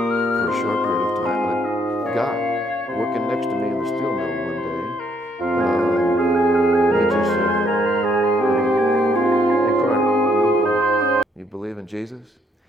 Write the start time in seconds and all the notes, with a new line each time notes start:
Already playing: A#2 A#3 G4 A#4 D#6
0.10 F6
0.47 G#2 C4 F4 C5 C6
0.84 D#5
1.23 C4 F5 G#5
1.63 D#4 D#5
2.03 A#2 C#4 F4 C#5 F5
2.86 C3 C4 E4 C5 F5
3.74 C5 E5
4.19 C#5
4.58 C5
4.99 A#4
5.39 F2 C4 F4 F5
5.60 G#5
5.78 C#4 F5
5.97 G#5
6.16 C4 G#4 F5 G#5
6.35 G#5
6.55 F5
6.74 G#5
6.90 G#3 A#4 F5 A#5
7.10 C#5 G#5 C#6
7.28 C5 F5 C6
7.48 G#5
7.66 G#2 A#4 G#5 A#5
7.85 C6
8.03 G#4 G#5
8.24 C6
8.40 C4 G4 G5
8.44 G#5
8.58 C6
8.78 A#3 G#5
8.95 C6
9.14 C4 F4 F5 G#5
9.32 C6
9.50 C#4 G#5
9.69 C6
9.82 A#4
9.87 C4 G#4 G#5 D#6
10.07 C6
10.26 F4 D#6
10.44 C6
10.63 D#4 C5 C6 D#6
10.82 C6
11.01 C#4 D#6